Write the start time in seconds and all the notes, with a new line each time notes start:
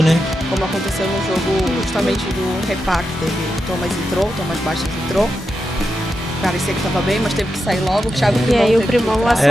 Already playing: C3 E3
0.08 C2 C3 E3 G3 C4 E4 E5, snare, crash
0.24 C3 E3 G3 C4 E4
0.33 kick
0.40 C3 E3 G3 C4 D4 E4 D5, kick, crash
0.56 C3 E3 G3 C4 E4, kick
0.72 G2 C3 E3 G3 C4 E4 C5, snare, crash
0.88 E1 E2 B2 E3 G3 B3 E4 E5, kick
1.03 E1 E2 B2 E3 G3 B3 E4, crash
1.19 E2 B2 E3 G3 B3 E4
1.34 E1 E2 B2 E3 G3 B3 E4, snare, crash
1.50 E2 B2 E3 G3 B3 E4
1.59 kick
1.66 E2 B2 E3 G3 B3 E4, kick, crash
1.83 E2 B2 E3 G3 B3 E4, kick
1.98 B1 E2 B2 E3 G3 B3 E4, snare, crash
2.14 E1 E2 B2 E3 G3 B3 E4, kick
2.30 E1 E2 B2 E3, kick, open hi-hat
2.61 C2 C3 G3 C4, snare, open hi-hat
2.78 muted overdriven electric guitar stroke, muted distorted electric guitar stroke, muted picked electric bass stroke
2.94 E1 E2 B2 E3, kick, open hi-hat
3.26 A1 A2 E3 A3, snare, open hi-hat
3.57 E1 E2 B2 E3, kick, open hi-hat
3.89 F#1 F#2 C#3 F#3, snare, open hi-hat
4.21 G1 G2 D3 G3, kick
4.53 C2 C3 G3 C4, snare, open hi-hat
4.84 E1 E2 B2 E3, kick, open hi-hat
5.17 C2 C3 G3 C4, snare, open hi-hat
5.33 muted overdriven electric guitar stroke, muted picked electric bass stroke, muted distorted electric guitar stroke
5.48 E1 E2 B2 E3, kick, open hi-hat
5.79 A1 A2 E3 A3, snare, open hi-hat
6.11 E1 E2 B2 E3, kick, open hi-hat
6.42 F#1 F#2 C#3 F#3, snare, open hi-hat
6.75 F#1 F#2 C#3 F#3, snare
7.09 snare
7.24 snare
7.39 G1 G2 D3 G3, kick, crash
7.54 E1 G2 D3, crash
7.71 G1 G2 D3, snare, crash
7.86 D2 G2 D3 G3, kick, crash
8.03 E2 G2 D3, kick, crash
8.19 G1 G2 D3, crash
8.35 G1 G2 D3 G3, snare, crash
8.50 F#1 D3 A3 D4, kick, crash
8.67 F#1 D3 A3, crash
8.82 F#1 D3 A3, crash
8.98 F#1 D3 A3 D4, snare, crash
9.14 F#1 D3 A3, kick, crash
9.30 F#1 D3 A3, kick, crash